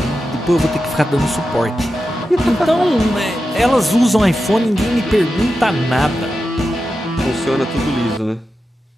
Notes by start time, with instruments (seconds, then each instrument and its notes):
0.00 overdriven electric guitar E3 G#3 B3 E4
0.43 overdriven electric guitar G#3 B3 E4
0.57 overdriven electric guitar B2 D#3 F#3 B3 D#4, kick, snare, crash
0.87 overdriven electric guitar D#3 F#3 B3 D#4
1.03 overdriven electric guitar F#3 B3 D#4
1.17 overdriven electric guitar B2 D#3 F#3 B3 D#4, kick, snare, open hi-hat
1.47 overdriven electric guitar D#3 F#3 B3 D#4
1.63 muted overdriven electric guitar stroke
1.78 kick, snare, open hi-hat
1.94 overdriven electric guitar F#3 B3 D#4
2.07 overdriven electric guitar D#3 F#3 B3 D#4
2.23 muted overdriven electric guitar stroke
2.37 overdriven electric guitar B2 D#3 F#3 B3 D#4, kick, snare, open hi-hat
2.82 overdriven electric guitar F#3 B3 D#4
2.96 overdriven electric guitar B2 D#3 F#3 B3 D#4, kick, open hi-hat
3.00 snare
3.28 overdriven electric guitar D#3 F#3 B3 D#4
3.42 overdriven electric guitar F#3 B3 D#4
3.56 overdriven electric guitar B2 D#3 F#3 B3 D#4, kick, open hi-hat
3.60 snare
3.86 overdriven electric guitar D#3 F#3 B3 D#4
4.02 muted overdriven electric guitar stroke
4.19 kick, snare, open hi-hat
4.33 overdriven electric guitar F#3 B3 D#4
4.46 overdriven electric guitar D#3 F#3 B3 D#4
4.63 muted overdriven electric guitar stroke
4.76 overdriven electric guitar B2 D#3 F#3 B3 D#4, kick, snare, open hi-hat
5.06 overdriven electric guitar E3 G#3 B3 E4
5.22 overdriven electric guitar G#3 B3 E4
5.38 overdriven electric guitar E3 G#3 B3, kick, snare, open hi-hat
5.42 overdriven electric guitar E4
5.67 overdriven electric guitar E3 G#3 B3 E4
5.83 overdriven electric guitar G#3 B3 E4
5.98 overdriven electric guitar E3 G#3 B3 E4, kick, snare, open hi-hat
6.29 overdriven electric guitar E3 G#3 B3 E4
6.43 muted overdriven electric guitar stroke
6.58 kick, snare, open hi-hat
6.73 overdriven electric guitar G#3 B3 E4
6.89 overdriven electric guitar E3 G#3 B3 E4
7.05 muted overdriven electric guitar stroke
7.17 overdriven electric guitar E3 G#3 B3, kick, snare, open hi-hat
7.22 overdriven electric guitar E4
7.64 overdriven electric guitar G#3 B3 E4
7.77 overdriven electric guitar E3 G#3 B3, kick, snare, open hi-hat
7.81 overdriven electric guitar E4
8.07 overdriven electric guitar E3 G#3 B3 E4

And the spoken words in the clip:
Depois eu vou ter que ficar dando suporte. Então, eh, elas usam iPhone, ninguém me pergunta nada. Funciona tudo liso, né?